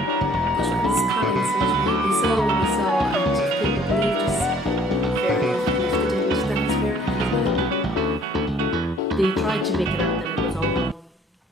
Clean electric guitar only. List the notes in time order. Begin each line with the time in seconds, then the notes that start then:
0.08 G3 D4 E4 A#4
0.21 muted clean electric guitar stroke
0.34 muted clean electric guitar stroke
0.47 muted clean electric guitar stroke
0.72 muted clean electric guitar stroke
0.97 muted clean electric guitar stroke
1.10 F#3 B3 D4 A4
1.23 muted clean electric guitar stroke
1.35 muted clean electric guitar stroke
1.48 muted clean electric guitar stroke
1.61 F#3 B3 D4 A4
1.74 F#3 B3 D4 B4
1.86 A3 C#4 F#4 A4
2.24 A3 C#4 F#4 B4
2.37 muted clean electric guitar stroke
2.49 A3 C#4 F#4 A4
2.62 F3 B3 D#4 A#4
2.75 muted clean electric guitar stroke
2.88 muted clean electric guitar stroke
3.00 muted clean electric guitar stroke
3.13 F3 B3 D#4 A#4
3.26 muted clean electric guitar stroke
3.38 muted clean electric guitar stroke
3.51 F3 B3 D#4 A#4
3.64 F3 B3 D#4 A#4
3.77 muted clean electric guitar stroke
3.89 muted clean electric guitar stroke
4.02 G3 D4 E4 A#4
4.15 G3 D4 E4 A#4
4.28 muted clean electric guitar stroke
4.40 muted clean electric guitar stroke
4.52 muted clean electric guitar stroke
4.78 muted clean electric guitar stroke
5.03 muted clean electric guitar stroke
5.16 A3 D4 F#4 A4
5.29 muted clean electric guitar stroke
5.42 muted clean electric guitar stroke
5.54 muted clean electric guitar stroke
5.67 A3 D4 F#4 A4
5.79 A3 D4 F#4 B4
5.92 A3 C#4 F#4 A4
6.18 muted clean electric guitar stroke
6.31 A3 C#4 F#4 B4
6.56 A3 C#4 F#4 A4
6.69 F3 B3 D#4 A#4
6.82 muted clean electric guitar stroke
6.95 muted clean electric guitar stroke
7.08 muted clean electric guitar stroke
7.20 F3 B3 D#4 A#4
7.33 muted clean electric guitar stroke
7.45 muted clean electric guitar stroke
7.58 G3 C#4 F#4 B4
7.70 G3 C#4 F#4 B4
7.83 muted clean electric guitar stroke
7.96 E3 A3 C#4 F#4
8.21 E3 A3 C#4 F#4
8.34 E3 A3 C#4 F#4
8.59 E3 A3 C#4 F#4
8.72 E3 A3 C#4 F#4
8.85 muted clean electric guitar stroke
9.10 muted clean electric guitar stroke
9.23 E3 A3 C#4 F#4
9.35 muted clean electric guitar stroke
9.48 E3 A3 C#4 F#4
9.61 muted clean electric guitar stroke
9.73 muted clean electric guitar stroke
9.86 E3 A3 C#4 F#4
9.98 G3 B3 C#4 F#4
10.24 G3 B3 C#4 F#4
10.37 G3 B3 C#4 G4
10.50 muted clean electric guitar stroke
10.62 G3 B3 C#4 F#4
10.75 G3 B3 C#4 F#4
10.88 muted clean electric guitar stroke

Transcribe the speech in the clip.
but as Colleen said, we, we saw what we saw, and if people believed us, fair enough, and if they didn't, that was fair enough as well. They tried to make it out that it was all